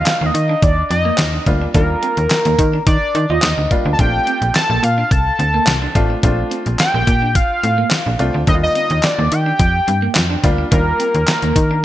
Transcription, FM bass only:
0.21 D#2
0.34 D#3
0.62 D#2
0.91 F2
1.19 D#2
1.46 D2
1.75 D#2
2.17 D#2
2.46 D#2
2.59 D#3
2.87 D#3
3.15 D#3
3.30 D#2
3.43 D#2
3.58 D2
3.85 D2
3.99 A#1
4.42 A#1
4.70 A#1
4.83 A#2
5.11 C2
5.39 D2
5.67 C2
5.95 A1
6.23 A#1
6.66 A#1
6.94 A#1
7.07 A#2
7.64 A2
8.06 A#1
8.20 C2
8.35 D2
8.47 D#2
8.91 D#2
9.19 D#2
9.32 D#3
9.60 F2
9.88 G2
10.16 F2
10.44 D2
10.72 D#2
11.15 D#2
11.43 D#2
11.56 D#3

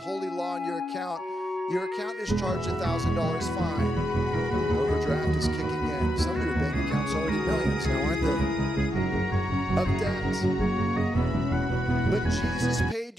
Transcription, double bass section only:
2.29 E1
2.48 E1
2.66 E1
2.85 E1
3.03 E1
3.23 E1
3.41 E1
3.60 E1
3.78 E1
3.97 E1
4.15 E1
4.33 E1
4.51 D#2
4.70 D#2
4.89 D#2
5.07 D#2
5.25 D#2
5.44 D#2
5.63 D#2
5.81 D#2
5.99 D#2
6.18 D#2
6.36 D#2
6.55 D#2
6.73 C#2
6.92 C#2
7.10 C#2
7.29 C#2
7.47 C#2
7.65 C#2
7.84 C#2
8.02 C#2
8.21 C#2
8.40 C#2
8.58 C#2
8.77 C#2
8.95 F#1
9.13 F#1
9.32 F#1
9.50 F#1
9.68 F#1
9.87 F#1
10.05 F#1
10.23 F#1
10.41 F#1
10.60 F#1
10.78 F#1
10.97 F#1
11.15 E1
11.33 E1
11.52 E1
11.70 E1
11.88 E1
12.06 E1
12.24 E1
12.43 E1
12.61 E1
12.79 E1

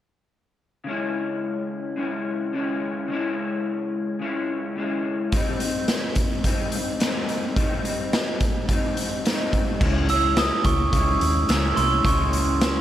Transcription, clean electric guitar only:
0.84 C#3 G#3
0.89 C#4 E4
1.96 C#3 G#3 C#4 E4
2.53 C#3 G#3 C#4 E4
3.08 C#3 G#3
3.12 C#4 E4
4.19 C#3 G#3 C#4 E4
4.76 C#3 G#3 C#4 E4
5.32 G#2 G3 C4 D#4
5.60 G3 C4 D#4
6.44 G#2 G3 C4 D#4
7.00 G#2 G3 C4 D#4
7.56 G#2 G3 C4 D#4
7.83 G3 C4 D#4
8.69 G#2 G3 C4 D#4
9.25 G#2 G3 C4
9.29 D#4
9.80 C#3 G#3 C#4 E4
10.09 G#3 C#4 E4
10.93 C#3 G#3 C#4 E4
11.48 C#3 G#3 C#4
11.53 E4
12.04 C#3 G#3
12.08 C#4 E4

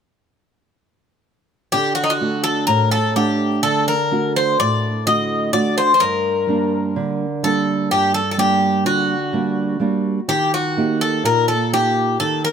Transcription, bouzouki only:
1.72 G4
1.95 F#4
2.04 D#4
2.10 F#4
2.44 A4
2.67 A#4
2.91 A4
3.16 G4
3.63 A4
3.88 A#4
4.36 C5
4.60 D5
5.07 D#5
5.53 D5
5.78 C5
5.94 C5
6.00 A#4
7.44 A4
7.91 G4
8.14 A4
8.31 A4
8.39 G4
8.86 F#4
10.29 G4
10.54 F#4
11.01 A4
11.26 A#4
11.48 A4
11.74 G4
12.20 A4
12.45 A#4

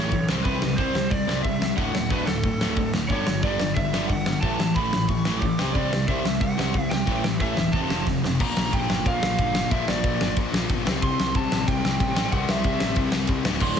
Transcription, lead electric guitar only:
Already playing: C#5
0.44 B4
0.77 C5
1.10 D5
1.43 E5
1.77 F#5
2.11 B4
2.27 A4
3.09 C#5
3.43 D5
3.75 E5
4.07 F#5
4.41 A5
4.75 B5
5.09 C#6
5.39 D6
5.73 D5
6.08 E5
6.41 F#5
6.91 G5
7.41 E5
7.72 A5
8.41 A#5
8.74 G5
9.07 F5
9.71 E5
9.87 D5
11.03 C6
11.36 A5
11.67 G5
12.32 F#5
12.51 E5
13.63 C6

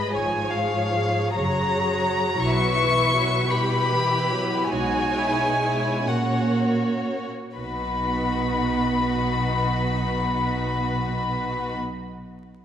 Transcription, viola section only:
Already playing: G#3 G#4
0.13 F3 G#4
1.36 F#3
2.41 F#3 E4
2.78 E3
3.14 F#3
3.52 G3 E4
3.92 E3
4.31 F#3
4.73 G#3 D#4
6.06 A#3 C#4
7.56 B3 D#4

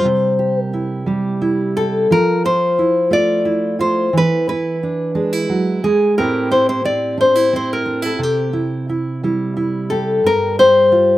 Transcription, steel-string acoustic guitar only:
Already playing: G3
0.05 C3
0.39 G4
0.73 E4
1.06 G3 G4
1.42 E4
1.77 G4
2.11 F3
2.45 F4
2.79 E4
3.10 A3 F4
3.45 E4
3.79 F4
4.13 E3
4.48 E4
4.83 D4
5.15 G#3 D4
5.33 E4
5.49 F#3
5.84 G#3
6.18 A2 C4 E4 G4
6.51 E4
6.85 C4
7.18 D4
7.35 E4
7.53 C4
7.86 D4
8.02 E4
8.19 C3
8.53 E4
8.89 E4
9.23 G3 E4
9.57 E4
9.91 G4
10.24 G2
10.60 G4
10.92 F4

